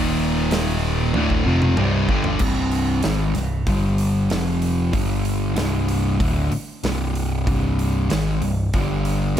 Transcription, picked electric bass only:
Already playing: D#1
1.14 D1
1.46 F1
1.77 C1
2.09 G1
2.40 C1
3.04 G#1
3.35 C1
3.67 G1
4.30 F1
4.94 G1
5.57 C1
6.20 D1
6.52 muted picked electric bass stroke
6.84 C1
7.47 C1
8.10 G#1
8.42 C1
8.74 G1

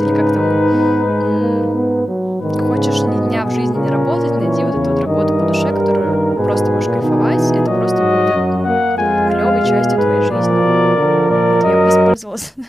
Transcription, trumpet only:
Already playing: B4
2.42 B4
3.09 D#5
3.42 G#4
3.75 A#4
4.41 C#5
5.07 D#5
5.72 A#4
6.38 B4
7.02 G#4
7.67 D#5
8.65 F#5
8.98 G#5
9.31 F5
9.98 B4
10.31 D5
11.31 D5
11.63 D#5

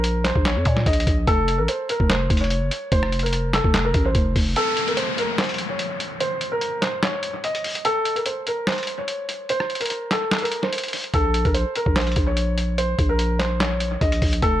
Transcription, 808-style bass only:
Already playing: A#1
0.36 A#1
0.56 F2
0.66 A#2
0.86 A#1
1.07 A#1
1.27 F1
1.59 A1
2.00 F1
2.30 F1
2.62 F#1
2.92 F1
3.64 F1
3.95 A1
4.15 F1
4.36 F1
11.14 A#1
11.45 A#1
11.86 A#1
12.16 A#1
12.99 A#1
14.01 A#1
14.22 A#1
14.42 F1

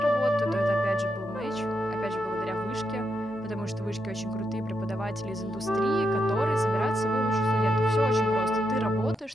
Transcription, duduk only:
Already playing: D5
0.46 E4
0.54 D5
1.34 C5
1.43 A4
5.66 G4
6.36 A4
6.81 A4

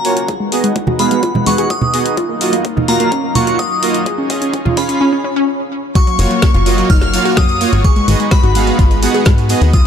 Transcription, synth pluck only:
Already playing: F#4
0.28 G#4
0.40 G#3
0.64 G#3
0.76 G#3
0.88 F#4
0.99 G#3
1.11 G#3
1.23 F4
1.35 G#3
1.47 G#3
1.58 G#4
2.17 F4
2.29 A#3
2.53 A#3
2.65 A#3
2.77 D#4
2.88 A#3
3.00 A#3
3.12 C#4
3.24 A#3
3.36 A#3
3.47 F4
4.06 G#4
4.18 C#4
4.42 C#4
4.54 C#4
4.65 F4
4.77 C#4
4.89 C#4
5.01 C#4
5.13 C#4
5.24 C#4
5.36 C#4
5.95 F#4
6.07 F#3
6.31 F#3
6.42 F#3
6.54 F4
6.66 F#3
6.78 F#3
6.90 D#4
7.02 F#3
7.14 F#3
7.25 F#4
7.84 G#4
7.96 G#3
8.20 G#3
8.32 G#3
8.43 F#4
8.55 G#3
8.67 G#3
8.79 F4
8.91 G#3
9.03 G#3
9.14 G#4
9.73 F4

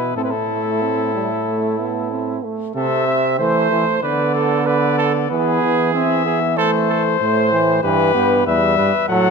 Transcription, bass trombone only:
Already playing: B2
0.16 A2
2.76 C3
3.39 E3
3.71 E3
4.04 D3
5.30 E3
5.62 E3
7.21 A2
7.84 G2
8.15 G2
8.47 E2
8.78 G2
9.10 A2

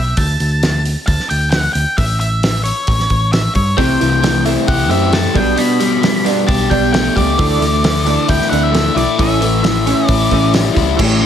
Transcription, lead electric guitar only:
Already playing: E5
0.17 A5
1.07 A5
1.30 G5
1.51 F#5
1.73 G5
1.97 E5
2.20 E5
2.64 C#5
3.33 E5
3.55 C#5
3.77 G5
4.68 F#5
4.91 E5
5.13 A5
5.37 G5
5.58 B5
6.47 A5
6.70 G5
6.93 G5
7.16 D5
8.29 G5
8.50 F#5
8.63 E5
8.96 D5
9.20 E5
10.08 D5

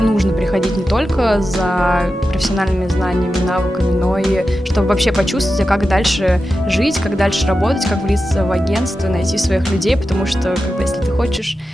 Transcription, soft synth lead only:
Already playing: C#5
0.19 B4
1.10 A4
1.77 C#5
3.35 C#5
3.80 B4
4.70 B4
5.38 D5
6.51 E5
7.41 F#5
7.63 G5
8.08 G5
8.31 E5
8.76 D5
8.99 E5
10.57 C#5
11.02 B4

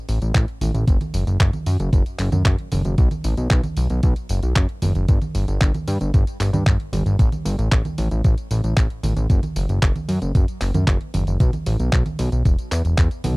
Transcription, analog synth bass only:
0.09 A1
0.22 A1
0.35 A1
0.61 A1
0.74 A1
0.87 F#1
1.14 F#1
1.27 F#1
1.40 F#1
1.66 F#2
1.80 F#1
1.93 F#1
2.19 F#1
2.32 F#2
2.45 F#1
2.72 F#1
2.85 F#1
2.98 B1
3.24 A1
3.37 B1
3.51 B1
3.77 B1
3.90 B1
4.03 B1
4.30 F#1
4.43 B1
4.56 F#1
4.82 F#1
4.95 F#1
5.09 G1
5.35 G1
5.48 G1
5.61 G1
5.88 G2
6.01 G1
6.14 G1
6.40 G1
6.53 G2
6.67 G1
6.93 G1
7.06 G1
7.19 A1
7.45 G1
7.59 A1
7.72 A1
7.98 A1
8.11 A1
8.25 A1
8.51 A1
8.64 A1
8.77 A1
9.03 A1
9.16 A1
9.30 F#1
9.56 F#1
9.69 F#1
9.82 F#1
10.09 F#2
10.22 F#1
10.35 F#1
10.61 F#1
10.74 F#2
10.88 F#1
11.14 F#1
11.27 F#1
11.40 B1
11.67 A1
11.80 B1
11.93 B1
12.19 B1
12.32 B1
12.45 E1
12.72 E2
12.85 E1
12.98 E2
13.24 B1

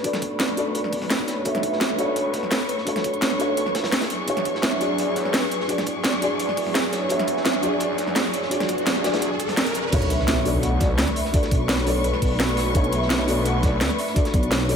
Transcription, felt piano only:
Already playing: D4 F#4 A4 C#5 D5
0.03 D4 F#4 A4 D5
0.55 D4 F#4 A4 D5
1.44 D4 F#4 A4 C#5
1.97 D4 F#4 A4 C#5
2.85 D4 F#4 A4 C#5
3.38 D4 F#4 A4 C#5
4.26 D4 F#4 G#4 C#5
4.79 D4 F#4 G#4 D5
5.68 D4 F#4 G#4 D5
6.20 D4 F#4 G#4 D5
7.09 D4 F#4 G#4 C#5
7.61 D4 F#4 G#4 D5
8.50 D4 F#4 G#4 D5
9.03 D4 F#4 G#4 D5
9.91 D4 F#4 A4 C#5
10.44 D4 F#4 A4 D5
11.32 D4 F#4 A4 D5
11.85 D4 F#4 A4 D5
12.73 D4 F#4 A4 C#5
13.26 D4 F#4 A4 D5
14.14 D4 F#4 A4 D5
14.67 D4 F#4 A4 D5

